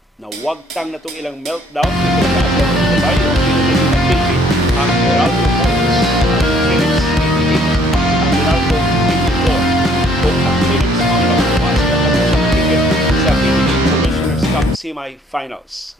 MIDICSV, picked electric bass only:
0, 0, Header, 1, 2, 480
1, 0, Start_track
1, 0, Tempo, 381437
1, 401, Time_signature, 4, 2, 24, 8
1, 18571, End_track
2, 0, Start_track
2, 0, Title_t, "Picked electric bass"
2, 0, Program_c, 0, 34
2, 2310, Note_on_c, 0, 29, 89
2, 2530, Note_off_c, 0, 29, 0
2, 2549, Note_on_c, 0, 36, 85
2, 2770, Note_off_c, 0, 36, 0
2, 2787, Note_on_c, 0, 29, 89
2, 3008, Note_off_c, 0, 29, 0
2, 3027, Note_on_c, 0, 29, 88
2, 3248, Note_off_c, 0, 29, 0
2, 3269, Note_on_c, 0, 33, 100
2, 3707, Note_off_c, 0, 33, 0
2, 3742, Note_on_c, 0, 29, 92
2, 3965, Note_off_c, 0, 29, 0
2, 3984, Note_on_c, 0, 29, 83
2, 4205, Note_off_c, 0, 29, 0
2, 4228, Note_on_c, 0, 29, 82
2, 4666, Note_off_c, 0, 29, 0
2, 4705, Note_on_c, 0, 29, 87
2, 4926, Note_off_c, 0, 29, 0
2, 4944, Note_on_c, 0, 29, 91
2, 5165, Note_off_c, 0, 29, 0
2, 5186, Note_on_c, 0, 29, 100
2, 5406, Note_off_c, 0, 29, 0
2, 5420, Note_on_c, 0, 29, 78
2, 5643, Note_off_c, 0, 29, 0
2, 5656, Note_on_c, 0, 29, 87
2, 5881, Note_off_c, 0, 29, 0
2, 5900, Note_on_c, 0, 34, 78
2, 6123, Note_off_c, 0, 34, 0
2, 6149, Note_on_c, 0, 34, 79
2, 6368, Note_off_c, 0, 34, 0
2, 6378, Note_on_c, 0, 41, 92
2, 6602, Note_off_c, 0, 41, 0
2, 6620, Note_on_c, 0, 34, 85
2, 6843, Note_off_c, 0, 34, 0
2, 6860, Note_on_c, 0, 34, 90
2, 7083, Note_off_c, 0, 34, 0
2, 7100, Note_on_c, 0, 38, 96
2, 7542, Note_off_c, 0, 38, 0
2, 7581, Note_on_c, 0, 34, 88
2, 7804, Note_off_c, 0, 34, 0
2, 7825, Note_on_c, 0, 34, 90
2, 8046, Note_off_c, 0, 34, 0
2, 8057, Note_on_c, 0, 39, 90
2, 8501, Note_off_c, 0, 39, 0
2, 8542, Note_on_c, 0, 39, 84
2, 8766, Note_off_c, 0, 39, 0
2, 8780, Note_on_c, 0, 39, 80
2, 9005, Note_off_c, 0, 39, 0
2, 9022, Note_on_c, 0, 39, 96
2, 9246, Note_off_c, 0, 39, 0
2, 9262, Note_on_c, 0, 39, 85
2, 9486, Note_off_c, 0, 39, 0
2, 9506, Note_on_c, 0, 39, 83
2, 9728, Note_off_c, 0, 39, 0
2, 9748, Note_on_c, 0, 39, 91
2, 9969, Note_off_c, 0, 39, 0
2, 9985, Note_on_c, 0, 29, 84
2, 10208, Note_off_c, 0, 29, 0
2, 10224, Note_on_c, 0, 36, 92
2, 10448, Note_off_c, 0, 36, 0
2, 10478, Note_on_c, 0, 29, 79
2, 10696, Note_off_c, 0, 29, 0
2, 10708, Note_on_c, 0, 29, 87
2, 10930, Note_off_c, 0, 29, 0
2, 10946, Note_on_c, 0, 33, 95
2, 11388, Note_off_c, 0, 33, 0
2, 11439, Note_on_c, 0, 29, 90
2, 11657, Note_off_c, 0, 29, 0
2, 11670, Note_on_c, 0, 29, 84
2, 11892, Note_off_c, 0, 29, 0
2, 11912, Note_on_c, 0, 29, 84
2, 12352, Note_off_c, 0, 29, 0
2, 12400, Note_on_c, 0, 29, 80
2, 12618, Note_off_c, 0, 29, 0
2, 12630, Note_on_c, 0, 29, 92
2, 12852, Note_off_c, 0, 29, 0
2, 12879, Note_on_c, 0, 29, 104
2, 13098, Note_off_c, 0, 29, 0
2, 13126, Note_on_c, 0, 29, 79
2, 13341, Note_off_c, 0, 29, 0
2, 13367, Note_on_c, 0, 29, 91
2, 13583, Note_off_c, 0, 29, 0
2, 13596, Note_on_c, 0, 34, 82
2, 13816, Note_off_c, 0, 34, 0
2, 13845, Note_on_c, 0, 34, 82
2, 14061, Note_off_c, 0, 34, 0
2, 14080, Note_on_c, 0, 41, 82
2, 14299, Note_off_c, 0, 41, 0
2, 14318, Note_on_c, 0, 34, 91
2, 14537, Note_off_c, 0, 34, 0
2, 14559, Note_on_c, 0, 34, 85
2, 14778, Note_off_c, 0, 34, 0
2, 14804, Note_on_c, 0, 38, 94
2, 15240, Note_off_c, 0, 38, 0
2, 15281, Note_on_c, 0, 34, 84
2, 15499, Note_off_c, 0, 34, 0
2, 15514, Note_on_c, 0, 34, 89
2, 15736, Note_off_c, 0, 34, 0
2, 15763, Note_on_c, 0, 39, 90
2, 16199, Note_off_c, 0, 39, 0
2, 16238, Note_on_c, 0, 39, 87
2, 16458, Note_off_c, 0, 39, 0
2, 16473, Note_on_c, 0, 39, 94
2, 16695, Note_off_c, 0, 39, 0
2, 16720, Note_on_c, 0, 36, 94
2, 16939, Note_off_c, 0, 36, 0
2, 16963, Note_on_c, 0, 36, 79
2, 17181, Note_off_c, 0, 36, 0
2, 17195, Note_on_c, 0, 36, 87
2, 17416, Note_off_c, 0, 36, 0
2, 17446, Note_on_c, 0, 40, 85
2, 17662, Note_off_c, 0, 40, 0
2, 17674, Note_on_c, 0, 39, 77
2, 18135, Note_off_c, 0, 39, 0
2, 18160, Note_on_c, 0, 36, 74
2, 18571, Note_off_c, 0, 36, 0
2, 18571, End_track
0, 0, End_of_file